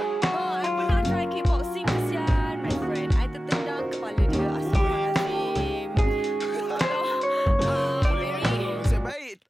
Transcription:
Already playing: F#3 G#3 D#4 G#4 C#5
0.22 F#4, snare, closed hi-hat
0.64 F4, closed hi-hat
0.89 F#1, kick
1.03 F#1 F#3 C#4 F4, closed hi-hat
1.08 A#4
1.45 kick, closed hi-hat
1.84 A#1 A#2 G#3 D4, snare
1.89 F#4, closed hi-hat
2.27 G#1, kick, snare, closed hi-hat
2.64 D#3 A#3
2.69 D#2 C#4, closed hi-hat
2.75 F4
2.82 F#4
2.95 closed hi-hat
3.10 kick, closed hi-hat
3.51 F4 A#4, snare, closed hi-hat
3.78 F#4 C5
3.93 closed hi-hat
4.18 C#2 F4 A#4, kick
4.28 D#3 C#4
4.33 D#2 F4, closed hi-hat
4.39 G4
4.73 C#2 G4, kick, closed hi-hat
5.16 snare, closed hi-hat
5.55 C#2, snare, closed hi-hat
5.94 G#1 G#3 D#4, kick
5.98 F#4 G#4, closed hi-hat
6.05 C#4
6.24 closed hi-hat
6.40 closed hi-hat
6.79 C5, snare, closed hi-hat
7.21 C#5, closed hi-hat
7.47 F#1, kick
7.59 F#1 C#3 F#3 F4, closed hi-hat
7.64 A#4
8.02 D5, kick, closed hi-hat
8.42 A#1 A#2 G#3 F#4, snare, closed hi-hat
8.48 D5
8.84 G#1, kick, snare, closed hi-hat

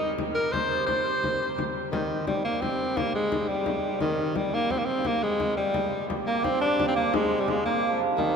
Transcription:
Already playing: C3 G3 D#4 G4 A#4 C5
0.02 frame drum
0.18 frame drum
0.35 A#4, frame drum
0.52 C5, frame drum
0.71 D5, frame drum
0.87 C5, frame drum
1.24 frame drum
1.41 frame drum
1.58 frame drum
1.91 C3 D#3 G3, frame drum
2.11 frame drum
2.27 G3, frame drum
2.44 A#3, frame drum
2.61 C4, frame drum
2.80 frame drum
2.97 A#3, frame drum
3.15 G#3, frame drum
3.32 frame drum
3.49 G3, frame drum
3.66 frame drum
3.84 frame drum
4.00 D#3, frame drum
4.19 frame drum
4.35 G3, frame drum
4.54 A#3, frame drum
4.70 C4, frame drum
4.78 A#3
4.85 C4, frame drum
5.05 A#3, frame drum
5.23 G#3
5.40 frame drum
5.57 G3, frame drum
5.74 frame drum
5.93 frame drum
6.09 C3 G3, frame drum
6.27 A#3, frame drum
6.44 C4, frame drum
6.60 D4, frame drum
6.79 frame drum
6.88 C4
6.95 A#3, frame drum
7.14 G#3, frame drum
7.31 frame drum
7.38 G3
7.48 G#3, frame drum
7.66 A#3, frame drum
7.87 F3
8.01 frame drum
8.17 D#3, frame drum

